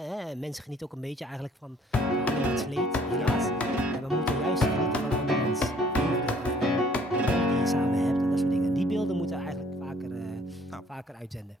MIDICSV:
0, 0, Header, 1, 5, 480
1, 0, Start_track
1, 0, Tempo, 334262
1, 2780, Time_signature, 4, 2, 24, 8
1, 9503, Tempo, 328767
1, 16710, End_track
2, 0, Start_track
2, 0, Title_t, "Nylon-string guitar"
2, 0, Program_c, 0, 24
2, 3966, Note_on_c, 0, 66, 59
2, 3976, Note_on_c, 0, 61, 51
2, 3989, Note_on_c, 0, 58, 51
2, 4001, Note_on_c, 0, 54, 44
2, 4437, Note_off_c, 0, 66, 0
2, 4450, Note_off_c, 0, 61, 0
2, 4454, Note_on_c, 0, 66, 58
2, 4456, Note_off_c, 0, 58, 0
2, 4462, Note_off_c, 0, 54, 0
2, 4467, Note_on_c, 0, 61, 55
2, 4476, Note_on_c, 0, 58, 49
2, 4487, Note_on_c, 0, 54, 48
2, 4689, Note_off_c, 0, 54, 0
2, 4689, Note_off_c, 0, 66, 0
2, 4695, Note_off_c, 0, 61, 0
2, 4700, Note_off_c, 0, 58, 0
2, 5889, Note_on_c, 0, 66, 61
2, 5906, Note_on_c, 0, 61, 53
2, 5914, Note_on_c, 0, 58, 50
2, 5925, Note_on_c, 0, 54, 46
2, 6359, Note_off_c, 0, 66, 0
2, 6372, Note_off_c, 0, 61, 0
2, 6376, Note_on_c, 0, 66, 50
2, 6382, Note_off_c, 0, 58, 0
2, 6387, Note_off_c, 0, 54, 0
2, 6389, Note_on_c, 0, 61, 56
2, 6397, Note_on_c, 0, 58, 48
2, 6410, Note_on_c, 0, 54, 45
2, 6607, Note_off_c, 0, 54, 0
2, 6612, Note_off_c, 0, 66, 0
2, 6619, Note_off_c, 0, 61, 0
2, 6623, Note_off_c, 0, 58, 0
2, 6624, Note_on_c, 0, 54, 83
2, 6844, Note_on_c, 0, 66, 57
2, 6857, Note_off_c, 0, 54, 0
2, 6857, Note_on_c, 0, 62, 53
2, 6869, Note_on_c, 0, 57, 49
2, 6879, Note_on_c, 0, 54, 46
2, 7079, Note_off_c, 0, 54, 0
2, 7083, Note_off_c, 0, 57, 0
2, 7087, Note_off_c, 0, 66, 0
2, 7088, Note_off_c, 0, 62, 0
2, 7359, Note_on_c, 0, 54, 51
2, 7572, Note_off_c, 0, 54, 0
2, 7576, Note_on_c, 0, 42, 81
2, 7583, Note_on_c, 0, 50, 90
2, 7589, Note_on_c, 0, 54, 88
2, 7597, Note_on_c, 0, 57, 84
2, 7603, Note_on_c, 0, 62, 93
2, 7606, Note_on_c, 0, 66, 98
2, 7795, Note_off_c, 0, 66, 0
2, 7811, Note_off_c, 0, 62, 0
2, 7813, Note_off_c, 0, 42, 0
2, 7816, Note_off_c, 0, 50, 0
2, 7819, Note_off_c, 0, 54, 0
2, 7823, Note_off_c, 0, 57, 0
2, 7848, Note_on_c, 0, 54, 44
2, 8044, Note_off_c, 0, 54, 0
2, 8305, Note_on_c, 0, 66, 61
2, 8313, Note_on_c, 0, 62, 57
2, 8326, Note_on_c, 0, 57, 47
2, 8336, Note_on_c, 0, 54, 49
2, 8536, Note_off_c, 0, 54, 0
2, 8536, Note_off_c, 0, 66, 0
2, 8540, Note_off_c, 0, 62, 0
2, 8546, Note_off_c, 0, 57, 0
2, 8553, Note_on_c, 0, 54, 81
2, 8560, Note_on_c, 0, 62, 87
2, 8777, Note_on_c, 0, 66, 57
2, 8779, Note_off_c, 0, 54, 0
2, 8783, Note_off_c, 0, 62, 0
2, 8798, Note_on_c, 0, 61, 52
2, 8812, Note_on_c, 0, 62, 41
2, 9010, Note_off_c, 0, 66, 0
2, 9014, Note_off_c, 0, 61, 0
2, 9014, Note_off_c, 0, 62, 0
2, 9283, Note_on_c, 0, 62, 50
2, 9485, Note_on_c, 0, 42, 73
2, 9497, Note_on_c, 0, 47, 84
2, 9502, Note_off_c, 0, 62, 0
2, 9503, Note_on_c, 0, 54, 89
2, 9509, Note_on_c, 0, 59, 89
2, 9516, Note_on_c, 0, 61, 100
2, 9524, Note_on_c, 0, 66, 95
2, 9716, Note_off_c, 0, 66, 0
2, 9725, Note_off_c, 0, 42, 0
2, 9726, Note_off_c, 0, 61, 0
2, 9731, Note_off_c, 0, 47, 0
2, 9734, Note_off_c, 0, 54, 0
2, 9737, Note_off_c, 0, 59, 0
2, 10244, Note_on_c, 0, 59, 51
2, 10467, Note_off_c, 0, 59, 0
2, 16710, End_track
3, 0, Start_track
3, 0, Title_t, "Nylon-string guitar"
3, 0, Program_c, 1, 24
3, 2780, Note_on_c, 1, 42, 69
3, 2786, Note_on_c, 1, 49, 65
3, 2792, Note_on_c, 1, 54, 70
3, 2795, Note_on_c, 1, 58, 71
3, 2802, Note_on_c, 1, 61, 81
3, 2804, Note_on_c, 1, 66, 75
3, 3004, Note_off_c, 1, 66, 0
3, 3010, Note_off_c, 1, 42, 0
3, 3013, Note_off_c, 1, 49, 0
3, 3015, Note_off_c, 1, 61, 0
3, 3016, Note_off_c, 1, 54, 0
3, 3018, Note_off_c, 1, 58, 0
3, 3021, Note_on_c, 1, 66, 45
3, 3032, Note_on_c, 1, 61, 41
3, 3039, Note_on_c, 1, 58, 38
3, 3045, Note_on_c, 1, 54, 32
3, 3246, Note_off_c, 1, 66, 0
3, 3251, Note_off_c, 1, 61, 0
3, 3260, Note_off_c, 1, 58, 0
3, 3263, Note_off_c, 1, 54, 0
3, 3263, Note_on_c, 1, 66, 47
3, 3268, Note_on_c, 1, 61, 39
3, 3277, Note_on_c, 1, 58, 38
3, 3285, Note_on_c, 1, 54, 36
3, 3302, Note_off_c, 1, 61, 0
3, 3303, Note_off_c, 1, 66, 0
3, 3304, Note_off_c, 1, 54, 0
3, 3304, Note_on_c, 1, 49, 39
3, 3306, Note_off_c, 1, 58, 0
3, 3309, Note_on_c, 1, 54, 44
3, 3315, Note_on_c, 1, 58, 44
3, 3319, Note_on_c, 1, 61, 46
3, 3320, Note_on_c, 1, 66, 42
3, 3352, Note_off_c, 1, 49, 0
3, 3360, Note_off_c, 1, 54, 0
3, 3362, Note_off_c, 1, 58, 0
3, 3368, Note_off_c, 1, 61, 0
3, 3369, Note_off_c, 1, 66, 0
3, 3369, Note_on_c, 1, 49, 50
3, 3377, Note_on_c, 1, 54, 44
3, 3379, Note_on_c, 1, 58, 50
3, 3385, Note_on_c, 1, 61, 57
3, 3386, Note_on_c, 1, 66, 51
3, 3416, Note_off_c, 1, 49, 0
3, 3424, Note_off_c, 1, 54, 0
3, 3426, Note_off_c, 1, 58, 0
3, 3429, Note_off_c, 1, 61, 0
3, 3433, Note_on_c, 1, 49, 50
3, 3434, Note_off_c, 1, 66, 0
3, 3441, Note_on_c, 1, 54, 62
3, 3443, Note_on_c, 1, 58, 57
3, 3447, Note_on_c, 1, 61, 55
3, 3452, Note_on_c, 1, 66, 68
3, 3487, Note_off_c, 1, 49, 0
3, 3488, Note_off_c, 1, 54, 0
3, 3494, Note_off_c, 1, 58, 0
3, 3496, Note_off_c, 1, 61, 0
3, 3498, Note_on_c, 1, 42, 63
3, 3500, Note_off_c, 1, 66, 0
3, 3504, Note_on_c, 1, 49, 70
3, 3505, Note_on_c, 1, 54, 74
3, 3511, Note_on_c, 1, 58, 66
3, 3513, Note_on_c, 1, 61, 67
3, 3517, Note_on_c, 1, 66, 71
3, 3721, Note_off_c, 1, 42, 0
3, 3725, Note_off_c, 1, 49, 0
3, 3726, Note_off_c, 1, 54, 0
3, 3729, Note_off_c, 1, 58, 0
3, 3731, Note_off_c, 1, 61, 0
3, 3732, Note_off_c, 1, 66, 0
3, 4222, Note_on_c, 1, 54, 41
3, 4233, Note_on_c, 1, 58, 39
3, 4241, Note_on_c, 1, 61, 47
3, 4247, Note_on_c, 1, 66, 52
3, 4688, Note_off_c, 1, 54, 0
3, 4696, Note_on_c, 1, 42, 64
3, 4699, Note_off_c, 1, 58, 0
3, 4699, Note_off_c, 1, 61, 0
3, 4704, Note_on_c, 1, 49, 78
3, 4705, Note_off_c, 1, 66, 0
3, 4705, Note_on_c, 1, 54, 76
3, 4714, Note_on_c, 1, 58, 71
3, 4716, Note_on_c, 1, 61, 76
3, 4720, Note_on_c, 1, 66, 75
3, 4911, Note_off_c, 1, 66, 0
3, 4922, Note_off_c, 1, 61, 0
3, 4928, Note_off_c, 1, 58, 0
3, 4928, Note_on_c, 1, 66, 47
3, 4930, Note_off_c, 1, 42, 0
3, 4934, Note_off_c, 1, 49, 0
3, 4935, Note_off_c, 1, 54, 0
3, 4939, Note_on_c, 1, 61, 44
3, 4945, Note_on_c, 1, 58, 38
3, 4953, Note_on_c, 1, 54, 35
3, 5152, Note_off_c, 1, 66, 0
3, 5161, Note_off_c, 1, 61, 0
3, 5166, Note_off_c, 1, 58, 0
3, 5169, Note_on_c, 1, 66, 45
3, 5172, Note_off_c, 1, 54, 0
3, 5178, Note_on_c, 1, 61, 41
3, 5183, Note_on_c, 1, 58, 39
3, 5190, Note_on_c, 1, 54, 39
3, 5212, Note_off_c, 1, 58, 0
3, 5213, Note_off_c, 1, 61, 0
3, 5214, Note_on_c, 1, 49, 42
3, 5215, Note_off_c, 1, 54, 0
3, 5215, Note_off_c, 1, 66, 0
3, 5220, Note_on_c, 1, 54, 39
3, 5226, Note_on_c, 1, 58, 42
3, 5230, Note_on_c, 1, 61, 47
3, 5232, Note_on_c, 1, 66, 45
3, 5260, Note_off_c, 1, 49, 0
3, 5268, Note_off_c, 1, 54, 0
3, 5271, Note_off_c, 1, 58, 0
3, 5277, Note_off_c, 1, 61, 0
3, 5277, Note_on_c, 1, 49, 49
3, 5280, Note_off_c, 1, 66, 0
3, 5285, Note_on_c, 1, 54, 53
3, 5288, Note_on_c, 1, 58, 52
3, 5294, Note_on_c, 1, 61, 54
3, 5297, Note_on_c, 1, 66, 55
3, 5327, Note_off_c, 1, 49, 0
3, 5335, Note_off_c, 1, 54, 0
3, 5338, Note_off_c, 1, 58, 0
3, 5341, Note_off_c, 1, 61, 0
3, 5345, Note_on_c, 1, 49, 55
3, 5346, Note_off_c, 1, 66, 0
3, 5352, Note_on_c, 1, 54, 59
3, 5355, Note_on_c, 1, 58, 56
3, 5359, Note_on_c, 1, 61, 60
3, 5363, Note_on_c, 1, 66, 66
3, 5394, Note_off_c, 1, 49, 0
3, 5400, Note_off_c, 1, 54, 0
3, 5404, Note_off_c, 1, 58, 0
3, 5404, Note_off_c, 1, 61, 0
3, 5406, Note_off_c, 1, 66, 0
3, 5410, Note_on_c, 1, 42, 63
3, 5411, Note_on_c, 1, 49, 66
3, 5417, Note_on_c, 1, 54, 64
3, 5421, Note_on_c, 1, 58, 61
3, 5421, Note_on_c, 1, 61, 71
3, 5423, Note_on_c, 1, 66, 74
3, 5632, Note_off_c, 1, 42, 0
3, 5636, Note_off_c, 1, 49, 0
3, 5638, Note_off_c, 1, 54, 0
3, 5638, Note_off_c, 1, 58, 0
3, 5641, Note_off_c, 1, 61, 0
3, 5646, Note_off_c, 1, 66, 0
3, 6125, Note_on_c, 1, 54, 47
3, 6136, Note_on_c, 1, 58, 45
3, 6144, Note_on_c, 1, 61, 43
3, 6151, Note_on_c, 1, 66, 50
3, 6607, Note_off_c, 1, 54, 0
3, 6609, Note_on_c, 1, 42, 68
3, 6613, Note_off_c, 1, 58, 0
3, 6616, Note_off_c, 1, 66, 0
3, 6616, Note_on_c, 1, 45, 71
3, 6617, Note_off_c, 1, 61, 0
3, 6621, Note_on_c, 1, 50, 69
3, 6626, Note_on_c, 1, 57, 70
3, 6626, Note_on_c, 1, 62, 72
3, 6633, Note_on_c, 1, 66, 77
3, 7080, Note_off_c, 1, 50, 0
3, 7086, Note_off_c, 1, 57, 0
3, 7090, Note_off_c, 1, 42, 0
3, 7093, Note_off_c, 1, 45, 0
3, 7094, Note_off_c, 1, 62, 0
3, 7097, Note_on_c, 1, 50, 49
3, 7102, Note_off_c, 1, 66, 0
3, 7103, Note_on_c, 1, 57, 45
3, 7111, Note_on_c, 1, 62, 47
3, 7120, Note_on_c, 1, 66, 50
3, 7319, Note_off_c, 1, 66, 0
3, 7327, Note_off_c, 1, 62, 0
3, 7333, Note_off_c, 1, 50, 0
3, 7336, Note_off_c, 1, 57, 0
3, 7336, Note_on_c, 1, 66, 40
3, 7344, Note_on_c, 1, 62, 42
3, 7351, Note_on_c, 1, 57, 39
3, 7362, Note_on_c, 1, 50, 33
3, 7570, Note_off_c, 1, 50, 0
3, 7572, Note_off_c, 1, 57, 0
3, 7572, Note_off_c, 1, 62, 0
3, 7573, Note_off_c, 1, 66, 0
3, 7825, Note_on_c, 1, 66, 43
3, 7837, Note_on_c, 1, 62, 42
3, 7842, Note_on_c, 1, 57, 42
3, 7850, Note_on_c, 1, 50, 32
3, 8529, Note_off_c, 1, 50, 0
3, 8540, Note_on_c, 1, 47, 70
3, 8541, Note_off_c, 1, 62, 0
3, 8544, Note_off_c, 1, 57, 0
3, 8546, Note_on_c, 1, 50, 69
3, 8555, Note_on_c, 1, 59, 75
3, 8559, Note_off_c, 1, 66, 0
3, 8559, Note_on_c, 1, 61, 82
3, 8565, Note_on_c, 1, 66, 80
3, 9003, Note_off_c, 1, 50, 0
3, 9012, Note_off_c, 1, 47, 0
3, 9012, Note_off_c, 1, 59, 0
3, 9020, Note_on_c, 1, 50, 46
3, 9021, Note_off_c, 1, 61, 0
3, 9024, Note_off_c, 1, 66, 0
3, 9029, Note_on_c, 1, 59, 50
3, 9037, Note_on_c, 1, 61, 48
3, 9046, Note_on_c, 1, 66, 52
3, 9241, Note_off_c, 1, 66, 0
3, 9251, Note_off_c, 1, 50, 0
3, 9251, Note_off_c, 1, 61, 0
3, 9256, Note_off_c, 1, 59, 0
3, 9258, Note_on_c, 1, 66, 39
3, 9268, Note_on_c, 1, 61, 36
3, 9281, Note_on_c, 1, 59, 39
3, 9489, Note_off_c, 1, 66, 0
3, 9493, Note_off_c, 1, 59, 0
3, 9494, Note_off_c, 1, 61, 0
3, 9737, Note_on_c, 1, 66, 47
3, 9747, Note_on_c, 1, 61, 39
3, 9757, Note_on_c, 1, 59, 38
3, 9763, Note_on_c, 1, 54, 35
3, 10243, Note_off_c, 1, 54, 0
3, 10255, Note_off_c, 1, 61, 0
3, 10255, Note_on_c, 1, 49, 43
3, 10256, Note_off_c, 1, 66, 0
3, 10260, Note_on_c, 1, 54, 45
3, 10263, Note_off_c, 1, 59, 0
3, 10269, Note_on_c, 1, 58, 50
3, 10273, Note_on_c, 1, 61, 48
3, 10274, Note_on_c, 1, 66, 48
3, 10306, Note_off_c, 1, 49, 0
3, 10307, Note_off_c, 1, 54, 0
3, 10314, Note_off_c, 1, 58, 0
3, 10318, Note_off_c, 1, 61, 0
3, 10322, Note_off_c, 1, 66, 0
3, 10323, Note_on_c, 1, 49, 52
3, 10325, Note_on_c, 1, 54, 60
3, 10332, Note_on_c, 1, 58, 58
3, 10335, Note_on_c, 1, 61, 57
3, 10339, Note_on_c, 1, 66, 63
3, 10368, Note_off_c, 1, 49, 0
3, 10376, Note_off_c, 1, 54, 0
3, 10380, Note_off_c, 1, 58, 0
3, 10386, Note_off_c, 1, 66, 0
3, 10386, Note_on_c, 1, 49, 64
3, 10387, Note_off_c, 1, 61, 0
3, 10393, Note_on_c, 1, 54, 62
3, 10398, Note_on_c, 1, 58, 64
3, 10404, Note_on_c, 1, 61, 62
3, 10404, Note_on_c, 1, 66, 72
3, 10439, Note_off_c, 1, 49, 0
3, 10444, Note_off_c, 1, 54, 0
3, 10446, Note_off_c, 1, 58, 0
3, 10450, Note_off_c, 1, 61, 0
3, 10453, Note_off_c, 1, 66, 0
3, 10454, Note_on_c, 1, 42, 66
3, 10457, Note_on_c, 1, 49, 64
3, 10462, Note_on_c, 1, 54, 70
3, 10463, Note_on_c, 1, 58, 80
3, 10467, Note_on_c, 1, 61, 69
3, 10471, Note_on_c, 1, 66, 78
3, 15149, Note_off_c, 1, 42, 0
3, 15152, Note_off_c, 1, 49, 0
3, 15157, Note_off_c, 1, 54, 0
3, 15158, Note_off_c, 1, 58, 0
3, 15162, Note_off_c, 1, 61, 0
3, 15165, Note_off_c, 1, 66, 0
3, 16710, End_track
4, 0, Start_track
4, 0, Title_t, "Cajon"
4, 2784, Note_on_c, 9, 36, 97
4, 2928, Note_off_c, 9, 36, 0
4, 3265, Note_on_c, 9, 38, 98
4, 3408, Note_off_c, 9, 38, 0
4, 3500, Note_on_c, 9, 36, 78
4, 3500, Note_on_c, 9, 38, 30
4, 3644, Note_off_c, 9, 36, 0
4, 3644, Note_off_c, 9, 38, 0
4, 4227, Note_on_c, 9, 36, 66
4, 4227, Note_on_c, 9, 38, 96
4, 4371, Note_off_c, 9, 36, 0
4, 4371, Note_off_c, 9, 38, 0
4, 4702, Note_on_c, 9, 36, 106
4, 4846, Note_off_c, 9, 36, 0
4, 5179, Note_on_c, 9, 38, 95
4, 5322, Note_off_c, 9, 38, 0
4, 5422, Note_on_c, 9, 36, 76
4, 5422, Note_on_c, 9, 38, 31
4, 5565, Note_off_c, 9, 36, 0
4, 5565, Note_off_c, 9, 38, 0
4, 6138, Note_on_c, 9, 36, 64
4, 6138, Note_on_c, 9, 38, 98
4, 6282, Note_off_c, 9, 36, 0
4, 6282, Note_off_c, 9, 38, 0
4, 6622, Note_on_c, 9, 36, 97
4, 6765, Note_off_c, 9, 36, 0
4, 7103, Note_on_c, 9, 38, 96
4, 7247, Note_off_c, 9, 38, 0
4, 7345, Note_on_c, 9, 36, 77
4, 7488, Note_off_c, 9, 36, 0
4, 8065, Note_on_c, 9, 36, 64
4, 8065, Note_on_c, 9, 38, 97
4, 8208, Note_off_c, 9, 36, 0
4, 8208, Note_off_c, 9, 38, 0
4, 8548, Note_on_c, 9, 36, 100
4, 8548, Note_on_c, 9, 38, 34
4, 8691, Note_off_c, 9, 36, 0
4, 8691, Note_off_c, 9, 38, 0
4, 9025, Note_on_c, 9, 38, 93
4, 9168, Note_off_c, 9, 38, 0
4, 9268, Note_on_c, 9, 36, 80
4, 9268, Note_on_c, 9, 38, 31
4, 9412, Note_off_c, 9, 36, 0
4, 9412, Note_off_c, 9, 38, 0
4, 9501, Note_on_c, 9, 38, 34
4, 9647, Note_off_c, 9, 38, 0
4, 9981, Note_on_c, 9, 38, 95
4, 10127, Note_off_c, 9, 38, 0
4, 10462, Note_on_c, 9, 36, 98
4, 10608, Note_off_c, 9, 36, 0
4, 16710, End_track
5, 0, Start_track
5, 0, Title_t, "Muted nylon-string guitar strokes"
5, 3738, Note_on_c, 9, 29, 61
5, 3882, Note_off_c, 9, 29, 0
5, 5649, Note_on_c, 9, 29, 62
5, 5793, Note_off_c, 9, 29, 0
5, 7094, Note_on_c, 9, 29, 68
5, 7237, Note_off_c, 9, 29, 0
5, 7582, Note_on_c, 9, 29, 60
5, 7726, Note_off_c, 9, 29, 0
5, 8058, Note_on_c, 9, 29, 71
5, 8202, Note_off_c, 9, 29, 0
5, 9022, Note_on_c, 9, 29, 70
5, 9166, Note_off_c, 9, 29, 0
5, 9501, Note_on_c, 9, 29, 60
5, 9647, Note_off_c, 9, 29, 0
5, 9983, Note_on_c, 9, 29, 63
5, 10129, Note_off_c, 9, 29, 0
5, 16710, End_track
0, 0, End_of_file